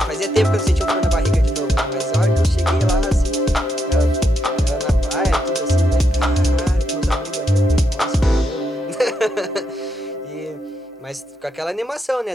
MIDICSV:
0, 0, Header, 1, 6, 480
1, 0, Start_track
1, 0, Tempo, 444444
1, 1443, Time_signature, 4, 2, 24, 8
1, 12990, End_track
2, 0, Start_track
2, 0, Title_t, "Soft synth lead"
2, 0, Program_c, 0, 80
2, 482, Note_on_c, 0, 76, 90
2, 579, Note_off_c, 0, 76, 0
2, 631, Note_on_c, 0, 76, 80
2, 689, Note_off_c, 0, 76, 0
2, 872, Note_on_c, 0, 76, 94
2, 1442, Note_off_c, 0, 76, 0
2, 12990, End_track
3, 0, Start_track
3, 0, Title_t, "Ambient pad"
3, 0, Program_c, 1, 92
3, 0, Note_on_c, 1, 62, 93
3, 0, Note_on_c, 1, 67, 80
3, 0, Note_on_c, 1, 72, 93
3, 0, Note_on_c, 1, 76, 91
3, 8866, Note_off_c, 1, 62, 0
3, 8879, Note_on_c, 1, 62, 80
3, 8882, Note_off_c, 1, 72, 0
3, 8883, Note_off_c, 1, 67, 0
3, 8883, Note_off_c, 1, 76, 0
3, 8971, Note_on_c, 1, 67, 82
3, 9290, Note_on_c, 1, 72, 80
3, 9342, Note_on_c, 1, 76, 80
3, 10758, Note_off_c, 1, 62, 0
3, 10758, Note_off_c, 1, 67, 0
3, 10998, Note_off_c, 1, 76, 0
3, 10999, Note_off_c, 1, 72, 0
3, 12990, End_track
4, 0, Start_track
4, 0, Title_t, "Tine electric piano"
4, 0, Program_c, 2, 4
4, 393, Note_on_c, 2, 60, 74
4, 393, Note_on_c, 2, 62, 71
4, 393, Note_on_c, 2, 65, 72
4, 393, Note_on_c, 2, 67, 74
4, 393, Note_on_c, 2, 72, 87
4, 571, Note_off_c, 2, 60, 0
4, 571, Note_off_c, 2, 62, 0
4, 571, Note_off_c, 2, 67, 0
4, 571, Note_off_c, 2, 72, 0
4, 572, Note_off_c, 2, 65, 0
4, 8882, Note_on_c, 2, 60, 80
4, 8882, Note_on_c, 2, 64, 77
4, 8882, Note_on_c, 2, 67, 74
4, 8882, Note_on_c, 2, 69, 80
4, 8882, Note_on_c, 2, 71, 90
4, 9072, Note_off_c, 2, 60, 0
4, 9072, Note_off_c, 2, 64, 0
4, 9072, Note_off_c, 2, 67, 0
4, 9072, Note_off_c, 2, 69, 0
4, 9072, Note_off_c, 2, 71, 0
4, 12990, End_track
5, 0, Start_track
5, 0, Title_t, "Sub bass"
5, 0, Program_c, 3, 38
5, 393, Note_on_c, 3, 43, 90
5, 593, Note_off_c, 3, 43, 0
5, 723, Note_on_c, 3, 38, 102
5, 853, Note_off_c, 3, 38, 0
5, 1113, Note_on_c, 3, 36, 91
5, 1190, Note_off_c, 3, 36, 0
5, 1203, Note_on_c, 3, 29, 90
5, 1333, Note_off_c, 3, 29, 0
5, 1353, Note_on_c, 3, 43, 99
5, 1431, Note_off_c, 3, 43, 0
5, 1442, Note_on_c, 3, 33, 97
5, 1573, Note_off_c, 3, 33, 0
5, 1833, Note_on_c, 3, 33, 99
5, 1910, Note_off_c, 3, 33, 0
5, 2312, Note_on_c, 3, 45, 94
5, 2513, Note_off_c, 3, 45, 0
5, 2552, Note_on_c, 3, 40, 100
5, 3001, Note_off_c, 3, 40, 0
5, 3032, Note_on_c, 3, 45, 107
5, 3110, Note_off_c, 3, 45, 0
5, 3122, Note_on_c, 3, 26, 91
5, 3253, Note_off_c, 3, 26, 0
5, 3362, Note_on_c, 3, 26, 95
5, 3493, Note_off_c, 3, 26, 0
5, 3752, Note_on_c, 3, 26, 102
5, 3830, Note_off_c, 3, 26, 0
5, 4231, Note_on_c, 3, 38, 90
5, 4432, Note_off_c, 3, 38, 0
5, 4562, Note_on_c, 3, 33, 97
5, 4693, Note_off_c, 3, 33, 0
5, 5281, Note_on_c, 3, 29, 94
5, 5412, Note_off_c, 3, 29, 0
5, 5672, Note_on_c, 3, 29, 103
5, 5750, Note_off_c, 3, 29, 0
5, 6153, Note_on_c, 3, 41, 90
5, 6353, Note_off_c, 3, 41, 0
5, 6392, Note_on_c, 3, 36, 99
5, 6841, Note_off_c, 3, 36, 0
5, 6872, Note_on_c, 3, 41, 102
5, 6950, Note_off_c, 3, 41, 0
5, 6961, Note_on_c, 3, 36, 90
5, 7092, Note_off_c, 3, 36, 0
5, 7202, Note_on_c, 3, 31, 100
5, 7333, Note_off_c, 3, 31, 0
5, 7592, Note_on_c, 3, 31, 101
5, 7670, Note_off_c, 3, 31, 0
5, 8072, Note_on_c, 3, 43, 89
5, 8273, Note_off_c, 3, 43, 0
5, 8312, Note_on_c, 3, 38, 102
5, 8390, Note_off_c, 3, 38, 0
5, 8882, Note_on_c, 3, 33, 95
5, 9106, Note_off_c, 3, 33, 0
5, 12990, End_track
6, 0, Start_track
6, 0, Title_t, "Drums"
6, 2, Note_on_c, 9, 39, 127
6, 2, Note_on_c, 9, 82, 45
6, 110, Note_off_c, 9, 39, 0
6, 110, Note_off_c, 9, 82, 0
6, 152, Note_on_c, 9, 42, 34
6, 152, Note_on_c, 9, 82, 30
6, 242, Note_off_c, 9, 82, 0
6, 242, Note_on_c, 9, 46, 96
6, 242, Note_on_c, 9, 82, 72
6, 260, Note_off_c, 9, 42, 0
6, 350, Note_off_c, 9, 46, 0
6, 350, Note_off_c, 9, 82, 0
6, 393, Note_on_c, 9, 42, 67
6, 393, Note_on_c, 9, 82, 32
6, 482, Note_off_c, 9, 82, 0
6, 482, Note_on_c, 9, 82, 43
6, 501, Note_off_c, 9, 42, 0
6, 590, Note_off_c, 9, 82, 0
6, 633, Note_on_c, 9, 82, 31
6, 722, Note_off_c, 9, 82, 0
6, 722, Note_on_c, 9, 36, 104
6, 722, Note_on_c, 9, 46, 99
6, 722, Note_on_c, 9, 82, 74
6, 830, Note_off_c, 9, 36, 0
6, 830, Note_off_c, 9, 46, 0
6, 830, Note_off_c, 9, 82, 0
6, 873, Note_on_c, 9, 42, 65
6, 873, Note_on_c, 9, 82, 31
6, 963, Note_off_c, 9, 82, 0
6, 963, Note_on_c, 9, 39, 121
6, 963, Note_on_c, 9, 82, 43
6, 981, Note_off_c, 9, 42, 0
6, 1071, Note_off_c, 9, 39, 0
6, 1071, Note_off_c, 9, 82, 0
6, 1113, Note_on_c, 9, 36, 104
6, 1113, Note_on_c, 9, 42, 51
6, 1113, Note_on_c, 9, 82, 31
6, 1202, Note_off_c, 9, 82, 0
6, 1202, Note_on_c, 9, 46, 100
6, 1202, Note_on_c, 9, 82, 73
6, 1221, Note_off_c, 9, 36, 0
6, 1221, Note_off_c, 9, 42, 0
6, 1310, Note_off_c, 9, 46, 0
6, 1310, Note_off_c, 9, 82, 0
6, 1353, Note_on_c, 9, 37, 70
6, 1353, Note_on_c, 9, 42, 62
6, 1353, Note_on_c, 9, 82, 32
6, 1442, Note_on_c, 9, 36, 117
6, 1443, Note_off_c, 9, 82, 0
6, 1443, Note_on_c, 9, 82, 45
6, 1461, Note_off_c, 9, 37, 0
6, 1461, Note_off_c, 9, 42, 0
6, 1550, Note_off_c, 9, 36, 0
6, 1551, Note_off_c, 9, 82, 0
6, 1593, Note_on_c, 9, 42, 36
6, 1593, Note_on_c, 9, 82, 33
6, 1683, Note_off_c, 9, 82, 0
6, 1683, Note_on_c, 9, 46, 98
6, 1683, Note_on_c, 9, 82, 75
6, 1701, Note_off_c, 9, 42, 0
6, 1791, Note_off_c, 9, 46, 0
6, 1791, Note_off_c, 9, 82, 0
6, 1833, Note_on_c, 9, 36, 62
6, 1833, Note_on_c, 9, 37, 51
6, 1833, Note_on_c, 9, 42, 67
6, 1833, Note_on_c, 9, 82, 33
6, 1923, Note_off_c, 9, 82, 0
6, 1923, Note_on_c, 9, 39, 125
6, 1923, Note_on_c, 9, 82, 45
6, 1941, Note_off_c, 9, 36, 0
6, 1941, Note_off_c, 9, 37, 0
6, 1941, Note_off_c, 9, 42, 0
6, 2031, Note_off_c, 9, 39, 0
6, 2031, Note_off_c, 9, 82, 0
6, 2073, Note_on_c, 9, 42, 36
6, 2163, Note_on_c, 9, 37, 49
6, 2163, Note_on_c, 9, 46, 97
6, 2163, Note_on_c, 9, 82, 75
6, 2181, Note_off_c, 9, 42, 0
6, 2271, Note_off_c, 9, 37, 0
6, 2271, Note_off_c, 9, 46, 0
6, 2271, Note_off_c, 9, 82, 0
6, 2313, Note_on_c, 9, 42, 68
6, 2313, Note_on_c, 9, 82, 34
6, 2403, Note_off_c, 9, 82, 0
6, 2403, Note_on_c, 9, 82, 45
6, 2421, Note_off_c, 9, 42, 0
6, 2511, Note_off_c, 9, 82, 0
6, 2553, Note_on_c, 9, 82, 30
6, 2643, Note_off_c, 9, 82, 0
6, 2643, Note_on_c, 9, 36, 105
6, 2643, Note_on_c, 9, 46, 100
6, 2643, Note_on_c, 9, 82, 78
6, 2751, Note_off_c, 9, 36, 0
6, 2751, Note_off_c, 9, 46, 0
6, 2751, Note_off_c, 9, 82, 0
6, 2793, Note_on_c, 9, 42, 65
6, 2793, Note_on_c, 9, 82, 34
6, 2883, Note_off_c, 9, 82, 0
6, 2883, Note_on_c, 9, 39, 117
6, 2883, Note_on_c, 9, 82, 45
6, 2901, Note_off_c, 9, 42, 0
6, 2991, Note_off_c, 9, 39, 0
6, 2991, Note_off_c, 9, 82, 0
6, 3034, Note_on_c, 9, 42, 53
6, 3034, Note_on_c, 9, 82, 32
6, 3122, Note_off_c, 9, 82, 0
6, 3122, Note_on_c, 9, 46, 103
6, 3122, Note_on_c, 9, 82, 78
6, 3142, Note_off_c, 9, 42, 0
6, 3230, Note_off_c, 9, 46, 0
6, 3230, Note_off_c, 9, 82, 0
6, 3272, Note_on_c, 9, 37, 64
6, 3272, Note_on_c, 9, 42, 66
6, 3272, Note_on_c, 9, 82, 34
6, 3362, Note_off_c, 9, 82, 0
6, 3362, Note_on_c, 9, 36, 114
6, 3362, Note_on_c, 9, 82, 43
6, 3380, Note_off_c, 9, 37, 0
6, 3380, Note_off_c, 9, 42, 0
6, 3470, Note_off_c, 9, 36, 0
6, 3470, Note_off_c, 9, 82, 0
6, 3512, Note_on_c, 9, 42, 40
6, 3512, Note_on_c, 9, 82, 33
6, 3602, Note_off_c, 9, 82, 0
6, 3602, Note_on_c, 9, 46, 101
6, 3602, Note_on_c, 9, 82, 73
6, 3620, Note_off_c, 9, 42, 0
6, 3710, Note_off_c, 9, 46, 0
6, 3710, Note_off_c, 9, 82, 0
6, 3753, Note_on_c, 9, 36, 58
6, 3753, Note_on_c, 9, 37, 49
6, 3753, Note_on_c, 9, 46, 60
6, 3753, Note_on_c, 9, 82, 34
6, 3842, Note_off_c, 9, 82, 0
6, 3842, Note_on_c, 9, 39, 115
6, 3842, Note_on_c, 9, 82, 46
6, 3861, Note_off_c, 9, 36, 0
6, 3861, Note_off_c, 9, 37, 0
6, 3861, Note_off_c, 9, 46, 0
6, 3950, Note_off_c, 9, 39, 0
6, 3950, Note_off_c, 9, 82, 0
6, 3991, Note_on_c, 9, 42, 38
6, 3991, Note_on_c, 9, 82, 29
6, 4081, Note_off_c, 9, 82, 0
6, 4081, Note_on_c, 9, 46, 101
6, 4081, Note_on_c, 9, 82, 74
6, 4099, Note_off_c, 9, 42, 0
6, 4189, Note_off_c, 9, 46, 0
6, 4189, Note_off_c, 9, 82, 0
6, 4232, Note_on_c, 9, 42, 70
6, 4232, Note_on_c, 9, 82, 34
6, 4322, Note_off_c, 9, 82, 0
6, 4322, Note_on_c, 9, 82, 43
6, 4340, Note_off_c, 9, 42, 0
6, 4430, Note_off_c, 9, 82, 0
6, 4472, Note_on_c, 9, 82, 32
6, 4561, Note_off_c, 9, 82, 0
6, 4561, Note_on_c, 9, 46, 101
6, 4561, Note_on_c, 9, 82, 76
6, 4562, Note_on_c, 9, 36, 96
6, 4669, Note_off_c, 9, 46, 0
6, 4669, Note_off_c, 9, 82, 0
6, 4670, Note_off_c, 9, 36, 0
6, 4712, Note_on_c, 9, 42, 72
6, 4712, Note_on_c, 9, 82, 33
6, 4801, Note_off_c, 9, 82, 0
6, 4801, Note_on_c, 9, 39, 116
6, 4801, Note_on_c, 9, 82, 44
6, 4820, Note_off_c, 9, 42, 0
6, 4909, Note_off_c, 9, 39, 0
6, 4909, Note_off_c, 9, 82, 0
6, 4952, Note_on_c, 9, 36, 99
6, 4952, Note_on_c, 9, 42, 55
6, 4952, Note_on_c, 9, 82, 32
6, 5041, Note_off_c, 9, 82, 0
6, 5041, Note_on_c, 9, 46, 104
6, 5041, Note_on_c, 9, 82, 78
6, 5060, Note_off_c, 9, 36, 0
6, 5060, Note_off_c, 9, 42, 0
6, 5149, Note_off_c, 9, 46, 0
6, 5149, Note_off_c, 9, 82, 0
6, 5191, Note_on_c, 9, 37, 63
6, 5191, Note_on_c, 9, 42, 72
6, 5191, Note_on_c, 9, 82, 35
6, 5281, Note_off_c, 9, 82, 0
6, 5281, Note_on_c, 9, 82, 43
6, 5282, Note_on_c, 9, 36, 115
6, 5299, Note_off_c, 9, 37, 0
6, 5299, Note_off_c, 9, 42, 0
6, 5389, Note_off_c, 9, 82, 0
6, 5390, Note_off_c, 9, 36, 0
6, 5432, Note_on_c, 9, 42, 39
6, 5432, Note_on_c, 9, 82, 29
6, 5521, Note_off_c, 9, 82, 0
6, 5521, Note_on_c, 9, 46, 108
6, 5521, Note_on_c, 9, 82, 73
6, 5540, Note_off_c, 9, 42, 0
6, 5629, Note_off_c, 9, 46, 0
6, 5629, Note_off_c, 9, 82, 0
6, 5671, Note_on_c, 9, 37, 52
6, 5671, Note_on_c, 9, 42, 68
6, 5671, Note_on_c, 9, 82, 32
6, 5672, Note_on_c, 9, 36, 58
6, 5761, Note_off_c, 9, 82, 0
6, 5761, Note_on_c, 9, 39, 118
6, 5761, Note_on_c, 9, 82, 46
6, 5779, Note_off_c, 9, 37, 0
6, 5779, Note_off_c, 9, 42, 0
6, 5780, Note_off_c, 9, 36, 0
6, 5869, Note_off_c, 9, 39, 0
6, 5869, Note_off_c, 9, 82, 0
6, 5912, Note_on_c, 9, 42, 39
6, 6001, Note_on_c, 9, 37, 48
6, 6001, Note_on_c, 9, 46, 109
6, 6001, Note_on_c, 9, 82, 68
6, 6020, Note_off_c, 9, 42, 0
6, 6109, Note_off_c, 9, 37, 0
6, 6109, Note_off_c, 9, 46, 0
6, 6109, Note_off_c, 9, 82, 0
6, 6151, Note_on_c, 9, 42, 70
6, 6151, Note_on_c, 9, 82, 33
6, 6241, Note_off_c, 9, 82, 0
6, 6241, Note_on_c, 9, 82, 44
6, 6259, Note_off_c, 9, 42, 0
6, 6349, Note_off_c, 9, 82, 0
6, 6392, Note_on_c, 9, 82, 32
6, 6482, Note_off_c, 9, 82, 0
6, 6482, Note_on_c, 9, 36, 96
6, 6482, Note_on_c, 9, 46, 112
6, 6482, Note_on_c, 9, 82, 75
6, 6590, Note_off_c, 9, 36, 0
6, 6590, Note_off_c, 9, 46, 0
6, 6590, Note_off_c, 9, 82, 0
6, 6632, Note_on_c, 9, 42, 70
6, 6632, Note_on_c, 9, 82, 32
6, 6722, Note_off_c, 9, 82, 0
6, 6722, Note_on_c, 9, 39, 115
6, 6722, Note_on_c, 9, 82, 45
6, 6740, Note_off_c, 9, 42, 0
6, 6830, Note_off_c, 9, 39, 0
6, 6830, Note_off_c, 9, 82, 0
6, 6872, Note_on_c, 9, 42, 60
6, 6872, Note_on_c, 9, 82, 31
6, 6961, Note_off_c, 9, 82, 0
6, 6961, Note_on_c, 9, 46, 109
6, 6961, Note_on_c, 9, 82, 77
6, 6980, Note_off_c, 9, 42, 0
6, 7069, Note_off_c, 9, 46, 0
6, 7069, Note_off_c, 9, 82, 0
6, 7112, Note_on_c, 9, 37, 64
6, 7112, Note_on_c, 9, 42, 71
6, 7112, Note_on_c, 9, 82, 33
6, 7201, Note_off_c, 9, 82, 0
6, 7201, Note_on_c, 9, 82, 41
6, 7202, Note_on_c, 9, 36, 117
6, 7220, Note_off_c, 9, 37, 0
6, 7220, Note_off_c, 9, 42, 0
6, 7309, Note_off_c, 9, 82, 0
6, 7310, Note_off_c, 9, 36, 0
6, 7352, Note_on_c, 9, 42, 40
6, 7352, Note_on_c, 9, 82, 30
6, 7441, Note_off_c, 9, 82, 0
6, 7441, Note_on_c, 9, 46, 114
6, 7441, Note_on_c, 9, 82, 72
6, 7460, Note_off_c, 9, 42, 0
6, 7549, Note_off_c, 9, 46, 0
6, 7549, Note_off_c, 9, 82, 0
6, 7592, Note_on_c, 9, 36, 60
6, 7592, Note_on_c, 9, 37, 55
6, 7592, Note_on_c, 9, 46, 67
6, 7592, Note_on_c, 9, 82, 30
6, 7682, Note_off_c, 9, 82, 0
6, 7682, Note_on_c, 9, 39, 124
6, 7682, Note_on_c, 9, 82, 43
6, 7700, Note_off_c, 9, 36, 0
6, 7700, Note_off_c, 9, 37, 0
6, 7700, Note_off_c, 9, 46, 0
6, 7790, Note_off_c, 9, 39, 0
6, 7790, Note_off_c, 9, 82, 0
6, 7832, Note_on_c, 9, 42, 37
6, 7832, Note_on_c, 9, 82, 28
6, 7922, Note_off_c, 9, 82, 0
6, 7922, Note_on_c, 9, 46, 100
6, 7922, Note_on_c, 9, 82, 66
6, 7940, Note_off_c, 9, 42, 0
6, 8030, Note_off_c, 9, 46, 0
6, 8030, Note_off_c, 9, 82, 0
6, 8073, Note_on_c, 9, 42, 73
6, 8073, Note_on_c, 9, 82, 32
6, 8163, Note_off_c, 9, 82, 0
6, 8163, Note_on_c, 9, 82, 44
6, 8181, Note_off_c, 9, 42, 0
6, 8271, Note_off_c, 9, 82, 0
6, 8313, Note_on_c, 9, 82, 28
6, 8402, Note_on_c, 9, 36, 99
6, 8403, Note_off_c, 9, 82, 0
6, 8403, Note_on_c, 9, 46, 112
6, 8403, Note_on_c, 9, 82, 69
6, 8510, Note_off_c, 9, 36, 0
6, 8511, Note_off_c, 9, 46, 0
6, 8511, Note_off_c, 9, 82, 0
6, 8553, Note_on_c, 9, 42, 68
6, 8553, Note_on_c, 9, 82, 32
6, 8643, Note_off_c, 9, 82, 0
6, 8643, Note_on_c, 9, 39, 115
6, 8643, Note_on_c, 9, 82, 41
6, 8661, Note_off_c, 9, 42, 0
6, 8751, Note_off_c, 9, 39, 0
6, 8751, Note_off_c, 9, 82, 0
6, 8793, Note_on_c, 9, 36, 98
6, 8793, Note_on_c, 9, 42, 55
6, 8793, Note_on_c, 9, 82, 30
6, 8882, Note_off_c, 9, 36, 0
6, 8882, Note_on_c, 9, 36, 112
6, 8883, Note_on_c, 9, 49, 89
6, 8901, Note_off_c, 9, 42, 0
6, 8901, Note_off_c, 9, 82, 0
6, 8990, Note_off_c, 9, 36, 0
6, 8991, Note_off_c, 9, 49, 0
6, 12990, End_track
0, 0, End_of_file